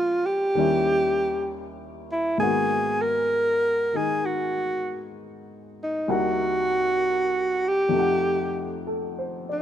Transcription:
Already playing: A#2 F3 G#3 C4 C#4 F4
0.26 G4
0.55 D#2 D#3 G3 C#4
0.59 E4
2.12 E4
2.38 G#2 D#3 A#3 B3 G#4
2.43 F#4
3.02 A#4
3.93 D#3 G#3 D#4 G#4
4.26 F#4
5.83 D#4
6.08 C2 C3 A#3 D#4 F#4 F#5
7.69 G4
7.89 F2 C3
7.94 A3 D#4
7.99 F#5
8.87 A4
9.19 C5
9.49 D#4 D5

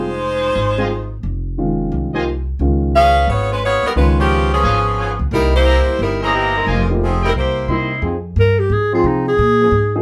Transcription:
Already playing: F1 G#3 D#4 F4 C5
0.55 G#1
0.78 G3 C4 F4 G#4 C5 D#5 G#5
1.23 F1
1.58 D#3 G#3 C#4 F4
1.92 C2
2.14 F3 A#3 D#4 F4 G4 C5 D#5 G#5
2.59 C#2 D#3 G#3 C#4 F4
2.95 C#4 G#4 B4 F5
3.27 G#1 B3 F4 G#4 C#5
3.52 G#3 C#4 F4 B4
3.64 B3 F4 G#4 C#5
3.83 G3 B3 D#4 A#4, muted upright bass stroke
3.96 C#2 D#3 G#3 C#4 F4 B4
4.19 F3 B3 C#4 G4
4.54 F3 B3 C#4 G#4
4.63 G#1 F4 B4 C#5 G#5
4.97 F4 B4 C#5 G#5
5.19 C#2
5.31 C2 G3 A#3 D#4 E4 A#4 D#5
5.56 A#3 E4 G4 C5
5.65 E4 C5 D#5 A#5
5.87 muted upright bass stroke
5.99 G1 G3 D#4 E4 A#4
6.21 E3 A#3 C#4 E4 G#4 C5 D#5 A#5
6.35 E3 A#3 D#4 G4
6.57 G#3 D#4 F4 A#4
6.67 F1 F4 C5 D#5 G#5
6.90 F3 A#3 D#4 G4
7.04 F3 C4 D#4 G#4
7.23 G3 C4 D#4 E4 A#4 C5 D#5 G5
7.35 C2 A#3 E4 G4 C5
7.68 C3 G3 A#3 D#4 E4 C5 D#5 C6
8.02 F2 F3 C4 D#4 G#4
8.36 G2 A#4
8.59 G4
8.70 G#2 G#4
8.93 F3 C4 D#4 F4 G#4
9.04 C3 D#4
9.28 G#4
9.39 A#2
9.60 F3 A#3 C#4 G#4
9.71 G#2
9.95 F3 A#3 D#4 G#4

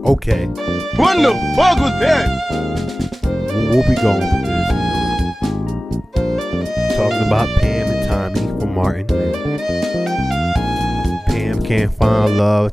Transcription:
Already playing: G#3 C4 D#4 F4 G4
0.06 A#1, closed hi-hat
0.19 muted fretless electric bass stroke
0.31 A#1 G3 A#3 D4 F4 A#4 C5, kick, closed hi-hat
0.55 D5, closed hi-hat
0.68 F2
0.80 muted fretless electric bass stroke, closed hi-hat
0.93 A#1
1.03 G3 A#3 D4 F4 A#4 F5, snare, closed hi-hat
1.17 A#2
1.29 G5, closed hi-hat
1.42 D2
1.54 closed hi-hat
1.65 A#1
1.75 F1 G#3 C4 D#4 F4 G4 F5, kick, closed hi-hat
2.02 F1, closed hi-hat
2.26 C2, kick, closed hi-hat
2.49 D#2 G#3 C4 D#4 F4 G#4, snare
2.75 F1, snare
2.88 snare
2.99 F1, snare
3.11 muted fretless electric bass stroke, snare
3.23 F1 G#3 C4 D#4 G4 A#4 C5, kick, closed hi-hat
3.48 D5, closed hi-hat
3.59 D2
3.71 D#5, muted fretless electric bass stroke, closed hi-hat
3.83 F1
3.96 G#3 C4 D#4 G4 A#4 F5, snare, closed hi-hat
4.08 F2
4.21 G5, closed hi-hat
4.32 C2
4.45 F5, closed hi-hat
4.56 F1
4.68 A#1 G#3 C4 D#4 F4 A#4 G#5, kick, closed hi-hat
4.93 A#1, closed hi-hat
5.19 F2, kick, closed hi-hat
5.30 muted fretless electric bass stroke
5.41 G#1 G#3 C4 D#4 F4 G4, snare, closed hi-hat
5.67 A#1 A#5, closed hi-hat
5.91 A#1, closed hi-hat
6.04 muted fretless electric bass stroke
6.14 A#1 G3 A#3 D4 F4 A#4 C5, kick, closed hi-hat
6.38 D5, closed hi-hat
6.53 F2
6.63 D#5, muted fretless electric bass stroke, closed hi-hat
6.77 A#1
6.89 G3 A#3 D4 F4 G4, snare, closed hi-hat
7.01 A#2
7.11 F5, closed hi-hat
7.25 D2
7.35 D5, closed hi-hat
7.50 A#1
7.60 C2 G3 A#3 C4 D#4 D#5, kick, closed hi-hat
7.64 A#4
7.85 C2, closed hi-hat
8.11 G2, kick, closed hi-hat
8.23 muted fretless electric bass stroke
8.35 A#1 G3 C4 D4 D#4 A#4, snare, closed hi-hat
8.59 C2 F5, closed hi-hat
8.73 D#5
8.83 C2 D5, closed hi-hat
8.96 muted fretless electric bass stroke
9.09 F2 G#3 C4 D#4 G4 A#4 C5, kick, closed hi-hat
9.33 D5, closed hi-hat
9.45 D3
9.56 D#5, muted fretless electric bass stroke, closed hi-hat
9.69 F2
9.81 G#3 C4 D#4 G4 A#4, snare, closed hi-hat
9.94 F3
10.06 G5, closed hi-hat
10.18 C2
10.31 F5, closed hi-hat
10.43 F2
10.55 A#1 G#3 C4 D#4 F4 A#4 G#5, kick, closed hi-hat
10.79 A#1, closed hi-hat
11.04 F2, kick, closed hi-hat
11.16 muted fretless electric bass stroke
11.28 G#1 G#3 C4 D#4 F4 A#4, snare, closed hi-hat
11.53 A#1, closed hi-hat
11.78 A#1, closed hi-hat
11.90 muted fretless electric bass stroke
12.00 A#1 G3 A#3 D4 F4 A#4 C5, kick, closed hi-hat
12.27 D5, closed hi-hat

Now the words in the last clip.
okay, What in the fuck was that? We'll, we going with this? You know, talking about Pam and Tommy from Martin, and Pam can't find love,